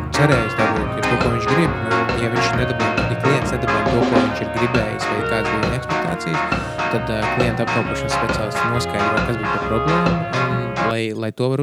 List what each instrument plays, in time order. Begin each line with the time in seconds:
Already playing: upright bass D#2
0.14 clean electric guitar D#3 A#3 C#4 G4, tonewheel organ C#4 D#4 G4 A#4, closed hi-hat
0.32 upright bass C#2, horn section A#3 C#4 F4, kick, cross-stick
0.58 upright bass G1, clean electric guitar D#3 A#3 C#4 G4, tonewheel organ C#4 D#4 G4 A#4, closed hi-hat
0.71 horn section F4
0.76 upright bass G#1, horn section G#3 C4 D#4, kick
1.02 upright bass C#2, clean electric guitar G#3 C4 D#4 G#4, tonewheel organ C4 D#4 G#4 C5, closed hi-hat
1.20 upright bass D#2, horn section C4 D#4 G#4, tonewheel organ G#4 C5, muted clean electric guitar stroke, kick, cross-stick
1.46 clean electric guitar G#3 C4 D#4 G#4, tonewheel organ C4 D#4 G#4 C5, closed hi-hat
1.65 upright bass F#1, horn section A#3 C#4 F#4, kick
1.91 clean electric guitar F#3 A#3 C#4 F#4, tonewheel organ A#3 C#4 F#4 A#4, closed hi-hat
2.09 upright bass G#1, kick, cross-stick
2.35 upright bass A#1, clean electric guitar F#3 A#3 C#4 F#4, tonewheel organ A#3 C#4 F#4 A#4, horn section F4, closed hi-hat
2.53 upright bass D#2, horn section F#3 A#3 D#4, kick
2.79 upright bass G#1, clean electric guitar F#3 A#3 D#4 F#4, tonewheel organ A#3 D#4 F#4 A#4, closed hi-hat
2.97 upright bass A#1, horn section F#3 A#3 D#4, tonewheel organ F#4 A#4, muted clean electric guitar stroke, kick, cross-stick
3.23 clean electric guitar F#3 A#3 D#4 F#4, tonewheel organ A#3 D#4 F#4 A#4, closed hi-hat
3.42 upright bass C#2, horn section G#3 C#4 F4, kick
3.67 clean electric guitar F3 G#3 C#4 F4, horn section F3 G#3 C#4, tonewheel organ G#3 C#4 F4 G#4, closed hi-hat
3.86 upright bass C2, kick, snare
4.01 snare
4.12 upright bass D2, clean electric guitar F3 G#3 C#4 F4, tonewheel organ G#3 C#4 F4 G#4, horn section C#4, snare
4.29 upright bass D#2, horn section F#3 A#3 D#4
4.56 clean electric guitar F#3 A#3 D#4 F#4, closed hi-hat
4.72 upright bass C#2, horn section F#4, muted clean electric guitar stroke, kick, cross-stick
4.99 clean electric guitar F#3 A#3 D#4 F#4, horn section G#4, closed hi-hat
5.18 upright bass C2, horn section D#4 F#4 A#4
5.44 clean electric guitar F#3 A#3 D#4 F#4, closed hi-hat
5.63 upright bass D2, kick, cross-stick
5.89 clean electric guitar F#3 A#3 D#4 F#4, horn section F#4, closed hi-hat
6.08 upright bass D#2, horn section A#3 F4
6.34 clean electric guitar F#3 A#3 D#4 F#4, closed hi-hat
6.51 upright bass C#2, horn section F#3 A#3 D#4, muted clean electric guitar stroke, kick, cross-stick
6.78 clean electric guitar F#3 A#3 D#4 F#4, closed hi-hat
6.96 upright bass C2
7.22 horn section D#3 F#3 C4, clean electric guitar F#3 A#3 D#4 F#4, closed hi-hat
7.40 upright bass A#1, kick, cross-stick
7.67 clean electric guitar F#3 A#3 D#4 F#4, closed hi-hat
7.83 upright bass C#2, horn section F3 G#3 C#4
8.11 clean electric guitar F3 G#3 C#4 F4, closed hi-hat
8.28 upright bass D#2, horn section G#3 C#4 F4, muted clean electric guitar stroke, kick, cross-stick
8.55 clean electric guitar F3 G#3 C#4 F4, closed hi-hat
8.72 upright bass F2, horn section C#4 F4 G#4
8.99 clean electric guitar F3 G#3 C#4 F4, closed hi-hat
9.16 upright bass C2, horn section G#3 C#4 F4, kick, cross-stick
9.43 clean electric guitar F3 G#3 C#4 F4, open hi-hat
9.61 upright bass C#2, horn section C#4 F4 G#4, hi-hat pedal
9.87 clean electric guitar F3 G#3 C#4 F4, closed hi-hat
10.05 upright bass A#1, horn section F4, muted clean electric guitar stroke, kick, cross-stick
10.33 clean electric guitar F3 G#3 C#4 F4, horn section F3 G#3 C#4, closed hi-hat
10.50 upright bass C2
10.76 clean electric guitar F3 G#3 C#4 F4, horn section F3 G#3 C#4, closed hi-hat